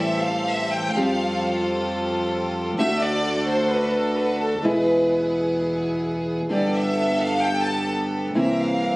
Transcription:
0.00 0.87 A1 medium
0.00 0.95 E3 medium
0.00 0.95 G3 medium
0.00 0.87 C4 medium
0.00 0.96 C4 medium
0.00 0.96 E4 medium
0.00 0.87 G4 medium
0.00 0.87 A4 medium
0.00 0.25 E5 medium
0.24 0.49 F5 medium
0.50 0.73 E5 medium
0.72 0.95 G5 medium
0.96 2.69 F2 medium
0.96 2.78 F3 medium
0.96 2.78 G3 medium
0.96 2.78 C4 medium
0.96 2.70 F4 medium
0.96 2.70 G4 medium
0.96 2.79 G4 medium
0.96 2.70 A4 medium
0.96 1.65 F5 medium
2.78 4.53 D2 medium
2.78 4.62 D3 medium
2.78 4.62 A3 medium
2.78 4.54 D4 medium
2.78 4.63 D4 medium
2.78 4.54 F#4 medium
2.78 4.63 F#4 medium
2.78 4.54 A4 medium
2.78 3.00 E5 medium
3.01 3.47 D5 loud
3.47 3.69 C5 medium
3.71 3.94 B4 medium
3.92 4.16 A4 medium
4.16 4.40 B4 medium
4.40 4.61 A4 medium
4.62 6.40 E2 medium
4.62 6.49 B2 medium
4.62 6.49 E3 medium
4.62 6.49 G#3 medium
4.62 6.40 B3 medium
4.62 6.49 B3 medium
4.62 6.40 E4 medium
4.62 6.50 E4 medium
4.62 6.40 G#4 medium
4.62 5.32 B4 medium
6.49 8.27 G1 medium
6.49 8.35 D3 medium
6.49 8.35 G3 medium
6.49 8.27 B3 medium
6.49 8.36 B3 medium
6.49 8.28 G4 medium
6.49 8.36 G4 medium
6.49 8.27 A4 medium
6.49 6.73 D5 medium
6.75 7.21 E5 medium
7.19 7.43 F5 medium
7.43 7.67 G5 medium
7.64 7.89 A5 medium
8.34 8.96 C2 medium
8.34 8.96 C3 medium
8.34 8.96 E3 medium
8.34 8.96 A#3 medium
8.34 8.96 C4 medium
8.34 8.96 A#4 medium
8.34 8.58 E5 medium
8.60 8.96 F5 medium

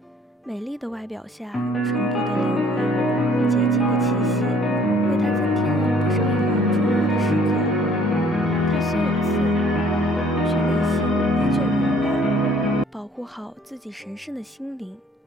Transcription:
1.54 3.17 B2 medium
1.54 4.80 B2 medium
1.54 11.36 G#3 medium
1.54 4.80 C#4 medium
1.54 4.80 D#4 medium
1.54 4.80 B4 medium
1.75 2.77 B3 soft
1.95 2.56 D#4 soft
2.15 3.80 G#4 soft
2.35 4.00 F#3 medium
2.56 2.97 D#4 soft
2.77 3.38 B3 soft
2.97 3.59 D#4 soft
3.18 4.82 B2 medium
3.38 4.41 B3 soft
3.60 4.20 D#4 medium
3.80 5.06 G#4 soft
4.01 5.03 F#3 medium
4.21 4.62 D#4 soft
4.41 5.23 B3 soft
4.63 5.44 D#4 soft
4.82 6.46 G#2 medium
4.82 8.08 G#2 medium
4.82 8.08 B3 medium
4.82 11.37 F#4 medium
4.82 8.08 A#4 medium
5.03 6.05 F#3 soft
5.24 5.85 B3 soft
5.44 7.08 D#4 soft
5.65 7.29 D#3 soft
5.85 6.26 B3 soft
6.06 6.66 F#3 soft
6.26 6.88 B3 soft
6.47 8.20 G#2 medium
6.67 7.69 F#3 soft
6.88 7.49 B3 soft
7.09 8.73 D#4 soft
7.29 8.11 D#3 medium
7.50 7.91 B3 soft
7.70 8.20 F#3 soft
7.91 8.52 B3 soft
8.11 11.37 E2 medium
8.11 9.75 E3 medium
8.11 11.38 E3 medium
8.11 12.84 D#5 medium
8.32 8.93 G#3 soft
8.52 9.14 B3 soft
8.73 10.36 D#4 medium
8.93 9.34 G#3 medium
9.14 9.55 B3 soft
9.35 9.96 G#3 soft
9.55 10.16 B3 soft
9.76 11.40 E3 medium
9.96 10.57 G#3 soft
10.17 10.78 B3 medium
10.37 11.48 D#4 medium
10.58 10.99 G#3 medium
10.78 11.19 B3 soft
11.00 11.60 G#3 soft
11.20 11.81 B3 soft
11.40 12.84 C#2 medium
11.40 12.84 C#3 medium
11.40 12.84 B3 medium
11.40 12.84 E4 medium
11.61 12.22 G#3 medium
11.81 12.42 B3 soft
12.02 12.84 E4 medium
12.22 12.63 G#3 medium
12.43 12.84 B3 soft
12.63 12.84 G#3 soft

